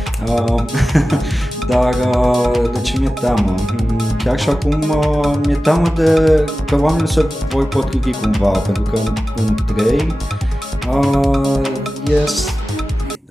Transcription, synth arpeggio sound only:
2.13 2.18 G#3 medium
2.24 2.26 G#4 medium
2.34 2.41 G#3 medium
2.55 2.59 A3 medium
2.76 2.82 C4 medium
3.07 3.09 G#4 medium
3.17 3.20 G#3 medium
3.38 3.42 A3 medium
3.79 3.83 C4 medium
3.89 3.92 G#4 medium
4.31 4.37 G#3 medium
4.41 4.45 D#4 medium
4.51 4.56 F#3 medium
4.72 4.75 G#4 medium
4.82 4.87 G#3 loud
4.93 4.99 A3 medium
5.03 5.08 G#4 medium
5.13 5.18 D#4 medium
5.24 5.30 G#3 medium
5.44 5.49 G#3 medium
5.55 5.57 G#4 medium
5.65 5.72 G#3 medium
5.86 5.90 A3 medium
6.38 6.40 G#4 medium
6.48 6.51 G#3 medium
6.69 6.73 A3 medium
6.79 6.86 C4 medium
7.10 7.14 C4 medium
7.20 7.23 G#4 medium
7.62 7.68 G#3 medium
7.72 7.77 D#4 medium
7.82 7.87 F#3 medium
8.03 8.06 G#4 medium
8.13 8.18 G#3 medium
8.24 8.30 C4 medium
8.34 8.41 G#4 medium
8.45 8.51 G#3 medium
8.55 8.62 G#4 loud
8.76 8.80 G#3 medium
8.86 8.89 G#4 medium
8.96 9.03 G#3 medium
9.17 9.21 A3 medium
9.69 9.71 G#4 medium
9.79 9.82 G#3 medium
10.00 10.04 A3 medium
10.10 10.17 C4 medium
10.41 10.45 C4 medium
10.51 10.54 G#4 medium
10.93 10.99 G#3 medium
11.03 11.08 D#4 medium
11.13 11.18 F#3 medium
11.34 11.37 G#4 medium
11.44 11.49 G#3 medium
11.55 11.59 G#3 medium
11.65 11.70 D#4 medium
11.76 11.80 G#3 medium
11.86 11.89 G#3 medium
12.07 12.11 G#3 medium
12.17 12.20 G#4 medium
12.27 12.34 G#3 medium
12.48 12.52 A3 medium
13.00 13.02 G#4 medium
13.10 13.13 G#3 medium

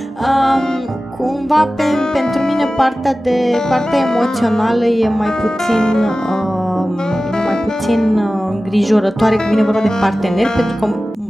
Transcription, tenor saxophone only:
0.22 0.44 C#4 medium
0.43 0.76 F4 medium
1.79 1.95 C#4 medium
1.94 2.16 D#4 medium
2.15 2.89 E4 medium
3.53 3.89 D4 medium
3.87 4.23 E4 medium
4.22 4.38 C4 medium
4.36 4.69 A#3 medium
5.25 5.56 D#4 medium
5.59 5.91 F4 loud
5.94 6.10 C#4 medium
6.09 6.42 C4 medium
6.98 7.29 D4 medium
7.33 7.64 E4 medium
7.69 7.79 D4 medium
7.82 8.13 D4 medium
9.20 9.38 G#4 medium
9.39 9.55 E4 medium
9.53 9.73 C#4 medium
9.73 9.91 A3 medium
9.89 10.08 A#3 medium
10.08 10.24 D3 soft
10.22 10.43 F3 medium
10.44 10.75 A#3 medium

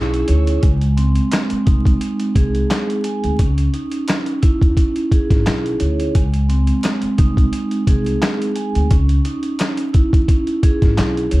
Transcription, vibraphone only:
0.00 0.65 C#4 medium
0.00 0.63 D#4 medium
0.00 0.63 E4 loud
0.00 0.63 G#4 medium
0.28 0.63 C#5 medium
0.63 1.31 G#3 medium
0.97 3.39 C4 medium
1.32 2.00 G#3 medium
1.66 3.39 D#4 medium
2.01 3.39 G#3 medium
2.36 3.39 G#4 medium
3.05 3.39 G#5 medium
3.40 4.07 C#4 medium
3.74 6.15 D#4 medium
4.08 4.77 C#4 medium
4.42 6.15 E4 loud
4.78 6.16 C#4 medium
5.12 6.15 G#4 medium
5.80 6.15 C#5 medium
6.15 6.83 G#3 medium
6.49 8.91 C4 medium
6.84 7.51 G#3 medium
7.18 8.91 D#4 medium
7.52 8.91 G#3 medium
7.88 8.91 G#4 medium
8.56 8.91 G#5 medium
8.91 9.58 C#4 medium
9.25 11.40 D#4 medium
9.60 10.29 C#4 medium
9.94 11.40 E4 loud
10.30 11.40 C#4 medium
10.63 11.40 G#4 medium
11.31 11.40 C#5 medium

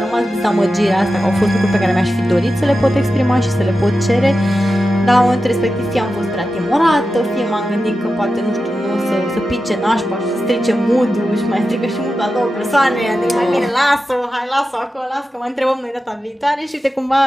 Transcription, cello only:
0.46 0.91 F3 medium
0.90 1.81 G3 loud
1.79 2.65 A#3 loud
2.63 3.50 G#3 medium
3.48 6.04 G3 loud
6.87 7.73 G#3 medium
7.72 8.60 A#3 medium
8.59 9.88 C4 loud
10.32 11.14 A#3 loud
11.17 12.42 A#3 loud
12.90 13.69 F4 loud

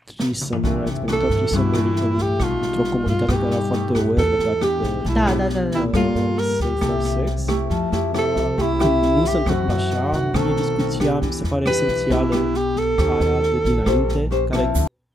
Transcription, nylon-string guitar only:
0.63 1.50 C3 soft
0.63 1.04 E3 soft
0.63 1.05 A3 soft
0.63 1.05 D4 soft
1.08 1.49 E3 soft
1.08 1.49 A3 soft
1.08 1.49 D4 medium
1.52 2.38 G2 soft
1.52 1.71 E3 medium
1.52 1.71 A3 medium
1.52 1.71 D4 medium
1.74 2.37 E3 medium
1.74 2.37 A3 medium
1.74 2.37 D4 medium
2.40 3.27 B2 soft
2.40 3.25 G3 soft
2.40 3.26 A3 soft
2.40 3.26 D#4 soft
3.28 4.15 B2 soft
3.28 3.69 G3 soft
3.28 3.70 A3 soft
3.28 3.70 D#4 soft
3.73 3.92 G3 medium
3.73 3.92 A3 medium
3.73 3.92 D#4 medium
3.95 4.58 B3 medium
3.95 4.58 D4 medium
3.95 4.58 G4 medium
4.17 5.03 E3 soft
4.61 5.24 B3 soft
4.61 5.24 D4 medium
4.61 5.24 G4 medium
5.05 5.91 B2 soft
5.27 5.90 B3 medium
5.27 5.90 D4 medium
5.27 5.90 G4 medium
5.93 6.79 G3 soft
5.93 6.53 A#3 soft
5.93 6.53 F4 soft
5.93 6.53 A4 medium
6.82 7.68 C3 soft
6.82 7.25 A#3 soft
6.82 7.26 E4 soft
6.82 7.26 A4 soft
7.48 7.91 A3 medium
7.48 7.92 E4 medium
7.48 7.92 G4 medium
7.70 8.56 F3 soft
7.92 8.10 A3 medium
7.92 8.11 E4 medium
7.92 8.11 G4 medium
8.14 8.42 A3 soft
8.14 8.42 E4 medium
8.14 8.43 G4 medium
8.57 9.44 C3 soft
8.57 8.71 A3 soft
8.57 8.71 E4 soft
8.57 8.71 G4 soft
8.80 9.43 A3 medium
8.80 9.43 E4 medium
8.80 9.43 G4 medium
9.46 10.32 F#2 soft
9.46 10.31 E3 soft
9.46 10.31 A3 soft
9.46 10.31 C4 soft
10.33 11.20 B2 soft
10.33 10.74 D#3 medium
10.33 10.75 A3 soft
10.33 10.75 C4 medium
10.78 10.97 D#3 medium
10.78 10.97 A3 soft
10.78 10.97 C4 medium
11.00 11.41 B3 soft
11.00 11.41 D4 medium
11.00 11.41 G4 medium
11.23 12.09 E3 soft
11.66 12.07 B3 medium
11.66 12.07 D4 medium
11.66 12.07 G4 medium
12.10 12.96 B2 soft
12.10 12.23 B3 medium
12.10 12.24 D4 medium
12.10 12.24 G4 soft
12.32 12.95 B3 medium
12.32 12.95 D4 medium
12.32 12.95 G4 medium
12.98 13.84 D#3 soft
12.98 13.83 C#4 soft
12.98 13.83 G4 medium
12.98 13.84 C5 medium
13.86 14.73 A#2 soft
13.86 14.15 C#4 soft
13.86 14.15 G4 soft
13.86 14.15 C5 medium
14.31 14.44 C#4 soft
14.31 14.44 G4 soft
14.31 14.44 C5 medium
14.53 14.88 F3 medium
14.53 14.88 C4 soft
14.53 14.88 E4 medium
14.76 14.88 D3 soft

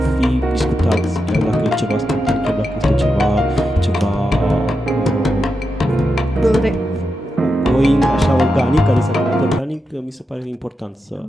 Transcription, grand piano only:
0.00 0.23 C4 medium
0.00 0.23 D#4 medium
0.00 0.24 A#4 medium
0.42 0.55 A#3 medium
0.42 0.55 D#4 medium
0.42 0.55 F#4 medium
0.60 0.97 A#3 medium
0.60 0.98 D#4 medium
0.60 0.98 F#4 medium
1.44 1.72 A3 medium
1.44 1.72 D#4 medium
1.44 1.72 F#4 medium
1.89 2.03 C4 medium
1.89 2.03 C#4 medium
1.89 2.04 G#4 medium
2.09 2.46 C4 medium
2.09 2.46 C#4 medium
2.09 2.46 G#4 medium
2.92 3.20 B3 medium
2.92 3.20 D#4 medium
2.92 3.21 F4 medium
3.39 3.52 A#3 medium
3.39 3.52 D#4 medium
3.39 3.52 F#4 medium
3.57 3.94 A#3 medium
3.57 3.95 D#4 medium
3.57 3.95 F4 medium
4.32 4.49 D#5 medium
4.41 4.69 C4 medium
4.41 4.69 D#4 medium
4.41 4.69 A4 medium
4.50 4.68 F5 medium
4.86 5.00 C4 medium
4.86 5.00 C#4 medium
4.86 5.00 G#4 medium
5.05 5.43 C4 medium
5.05 5.43 C#4 medium
5.05 5.43 G#4 medium
5.89 6.17 A3 medium
5.89 6.17 B3 medium
5.89 6.17 F4 medium
6.35 6.49 F#3 medium
6.35 6.49 A#3 medium
6.35 6.49 D#4 medium
6.54 6.92 F#3 medium
6.54 6.92 A#3 medium
6.54 6.92 D#4 medium
7.38 7.66 F2 medium
7.38 7.66 A3 medium
7.38 7.64 C4 medium
7.38 7.66 D#4 medium
7.65 7.79 G#3 medium
7.65 7.79 C4 medium
7.65 7.79 C#4 medium
7.83 8.04 G#3 medium
7.83 8.04 C4 medium
7.83 8.04 C#4 medium
8.12 8.64 G#3 medium
8.12 8.64 C4 medium
8.12 8.65 D#4 medium
9.15 9.28 F#3 medium
9.15 9.28 A#3 medium
9.15 9.28 C4 medium
9.15 9.28 F4 medium
9.33 9.53 F#3 medium
9.33 9.53 A#3 medium
9.33 9.53 C4 medium
9.33 9.53 F4 medium

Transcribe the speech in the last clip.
fi discutați, chiar dacă e ceva spontan, chiar dacă este ceva, ceva uh, uh, Re- ongoing, așa organic, care s-a creat organic, mi se pare important să...